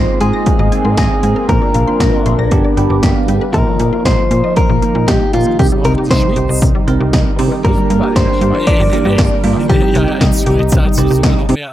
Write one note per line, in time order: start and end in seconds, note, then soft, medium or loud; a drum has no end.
0.00 1.47 G#3 medium
0.00 2.49 A#3 medium
0.00 0.59 C4 medium
0.00 2.48 C4 medium
0.00 0.59 D#4 medium
0.00 0.59 F4 medium
0.00 0.21 C5 loud
0.20 0.32 G#2 loud
0.20 0.97 G#4 medium
0.20 0.30 C6 loud
0.20 closed hi-hat medium
0.33 0.43 A#6 medium
0.46 kick loud
0.46 closed hi-hat medium
0.59 0.71 G#1 loud
0.59 0.69 D#5 medium
0.72 1.38 C4 medium
0.72 1.38 D#4 medium
0.72 1.38 G#4 medium
0.72 0.81 G#5 medium
0.72 closed hi-hat medium
0.85 0.96 G#2 medium
0.85 0.94 C6 medium
0.97 1.09 G#1 loud
0.97 1.49 G#4 medium
0.97 1.07 A#6 loud
0.97 kick loud
0.97 snare loud
0.97 closed hi-hat medium
1.23 1.35 G#2 loud
1.23 1.33 G#5 medium
1.23 closed hi-hat medium
1.36 1.46 A#4 medium
1.49 1.60 A#1 loud
1.49 1.82 A#3 medium
1.49 1.82 D4 medium
1.49 3.52 D4 medium
1.49 1.82 F4 medium
1.49 1.58 A#4 medium
1.49 2.99 A#4 medium
1.49 kick loud
1.49 closed hi-hat medium
1.62 1.71 D5 medium
1.74 1.86 A#1 loud
1.74 1.84 F5 medium
1.74 closed hi-hat medium
1.88 2.52 A#3 medium
1.88 2.50 D4 medium
1.88 2.52 F4 medium
1.88 1.97 C6 medium
2.00 2.12 A#1 loud
2.00 2.10 A#6 medium
2.00 kick loud
2.00 snare loud
2.00 closed hi-hat medium
2.26 2.37 A#1 loud
2.26 2.35 C6 medium
2.26 closed hi-hat medium
2.39 2.50 A#1 loud
2.39 2.48 A#6 medium
2.51 2.63 G1 loud
2.51 3.53 G3 medium
2.51 3.53 B3 medium
2.51 2.74 B3 medium
2.51 2.74 D4 medium
2.51 2.74 G4 loud
2.51 kick loud
2.51 closed hi-hat medium
2.64 2.74 D5 medium
2.77 2.88 G1 loud
2.77 3.43 B3 medium
2.77 3.43 D4 medium
2.77 3.43 G4 medium
2.77 2.87 G5 medium
2.77 3.01 B5 medium
2.77 closed hi-hat medium
2.90 3.01 G1 loud
2.90 3.00 D6 medium
3.03 3.14 G1 loud
3.03 3.15 G5 medium
3.03 3.12 B6 loud
3.03 kick loud
3.03 snare loud
3.03 closed hi-hat medium
3.16 3.51 F5 medium
3.28 3.40 G2 medium
3.28 3.38 G5 medium
3.28 closed hi-hat medium
3.41 3.51 B4 medium
3.54 3.65 A#1 loud
3.54 3.64 D#3 medium
3.54 5.57 F3 medium
3.54 4.42 A#3 medium
3.54 4.42 D#4 medium
3.54 4.42 F4 medium
3.54 4.05 A#4 loud
3.54 kick loud
3.54 closed hi-hat medium
3.67 3.76 F3 medium
3.79 3.91 A#2 loud
3.79 3.89 A#3 medium
3.79 closed hi-hat medium
3.93 4.02 F4 medium
4.05 4.17 A#1 loud
4.05 4.56 C5 loud
4.05 4.15 D#5 medium
4.05 kick loud
4.05 snare loud
4.05 closed hi-hat medium
4.31 4.42 A#2 loud
4.31 4.41 F4 loud
4.31 closed hi-hat medium
4.44 4.53 D#5 medium
4.56 5.10 A#4 loud
4.56 kick loud
4.56 closed hi-hat medium
4.69 4.81 A#1 loud
4.69 4.79 F3 medium
4.82 5.26 A#3 medium
4.82 4.92 A#3 medium
4.82 5.26 D#4 medium
4.82 5.26 F4 medium
4.82 closed hi-hat medium
4.95 5.06 A#2 loud
4.95 5.05 F4 medium
5.08 5.19 A#1 loud
5.08 5.33 G4 medium
5.08 5.17 D#5 loud
5.08 kick loud
5.08 snare loud
5.08 closed hi-hat medium
5.33 5.45 A#2 loud
5.33 5.43 A#3 medium
5.33 5.56 A#3 medium
5.33 5.56 D#4 medium
5.33 5.58 F4 medium
5.33 5.56 F4 medium
5.33 closed hi-hat medium
5.46 5.56 D#3 medium
5.59 5.71 C2 loud
5.59 7.62 C3 medium
5.59 5.69 D#3 medium
5.59 11.56 G3 medium
5.59 6.47 C4 medium
5.59 6.47 D#4 medium
5.59 6.47 G4 medium
5.59 5.66 G4 medium
5.59 kick loud
5.59 closed hi-hat medium
5.72 5.82 G3 medium
5.85 5.96 C2 loud
5.85 5.94 C4 medium
5.85 5.92 A#4 medium
5.85 closed hi-hat medium
5.98 6.07 G4 medium
6.11 6.22 C2 loud
6.11 6.58 C5 medium
6.11 6.20 D#5 medium
6.11 kick loud
6.11 snare loud
6.11 closed hi-hat medium
6.36 6.48 C2 loud
6.36 6.46 G4 loud
6.36 closed hi-hat medium
6.49 6.60 C2 loud
6.49 6.59 D#5 medium
6.62 6.73 C2 loud
6.62 kick loud
6.62 closed hi-hat medium
6.75 6.84 G3 medium
6.87 6.99 C2 loud
6.87 7.32 C4 medium
6.87 6.97 C4 medium
6.87 7.32 D#4 medium
6.87 7.32 A#4 loud
6.87 closed hi-hat medium
7.00 7.12 C2 loud
7.00 7.10 G4 medium
7.13 7.25 C2 loud
7.13 7.23 D#5 loud
7.13 kick loud
7.13 snare loud
7.13 closed hi-hat medium
7.39 7.50 C3 loud
7.39 7.61 C4 medium
7.39 7.48 C4 medium
7.39 7.61 D#4 medium
7.39 7.61 G4 medium
7.39 open hi-hat medium
7.52 7.61 D#3 medium
7.64 7.76 G1 loud
7.64 7.74 D3 medium
7.64 8.53 A#3 medium
7.64 8.53 D4 medium
7.64 9.68 D4 medium
7.64 8.52 G4 medium
7.64 8.16 A#4 loud
7.64 9.68 A#4 medium
7.64 kick loud
7.64 closed hi-hat medium
7.78 7.87 G3 medium
7.90 8.01 G2 loud
7.90 8.00 A#3 medium
7.90 closed hi-hat medium
8.03 8.13 G4 medium
8.16 8.27 G1 loud
8.16 8.67 C5 loud
8.16 8.25 D5 medium
8.16 kick loud
8.16 snare loud
8.16 closed hi-hat medium
8.41 8.53 G2 loud
8.41 8.51 G4 loud
8.41 closed hi-hat medium
8.55 8.64 D5 medium
8.67 9.66 D5 loud
8.67 kick loud
8.67 closed hi-hat medium
8.80 8.91 G1 medium
8.80 8.89 G3 medium
8.93 9.37 A#3 medium
8.93 9.02 A#3 medium
8.93 9.37 D4 medium
8.93 9.37 G4 medium
8.93 closed hi-hat medium
9.05 9.17 G2 loud
9.05 9.15 G4 medium
9.18 9.30 G1 loud
9.18 9.28 D5 loud
9.18 kick loud
9.18 snare loud
9.18 closed hi-hat medium
9.44 9.55 G2 loud
9.44 9.53 A#3 medium
9.44 9.66 A#3 medium
9.44 9.66 D4 medium
9.44 9.66 F4 medium
9.44 open hi-hat medium
9.57 9.66 D3 medium
9.69 9.81 C2 loud
9.69 11.56 C3 medium
9.69 9.79 D#3 medium
9.69 10.57 C4 medium
9.69 10.57 D#4 medium
9.69 11.56 D#4 medium
9.69 10.58 G4 medium
9.69 11.19 G4 medium
9.69 kick loud
9.69 closed hi-hat medium
9.82 9.92 G3 medium
9.95 10.06 C2 loud
9.95 10.05 C4 medium
9.95 closed hi-hat medium
10.08 10.17 G4 loud
10.21 10.32 C2 loud
10.21 10.30 D#5 medium
10.21 kick loud
10.21 snare loud
10.21 closed hi-hat medium
10.46 10.58 C2 loud
10.46 10.56 G4 loud
10.46 closed hi-hat medium
10.59 10.71 C2 medium
10.59 10.69 D#5 medium
10.72 10.83 C2 loud
10.72 kick loud
10.72 closed hi-hat medium
10.85 10.94 G3 medium
10.98 11.09 C2 loud
10.98 11.07 C4 medium
10.98 11.42 C4 medium
10.98 11.42 D#4 medium
10.98 11.42 G4 medium
10.98 closed hi-hat medium
11.11 11.22 C2 loud
11.11 11.20 G4 medium
11.23 11.35 C2 loud
11.23 11.33 D#5 loud
11.23 kick loud
11.23 snare loud
11.23 closed hi-hat medium
11.49 11.56 C3 loud
11.49 11.56 C4 medium
11.49 11.56 D#4 medium
11.49 11.56 G4 medium
11.49 open hi-hat medium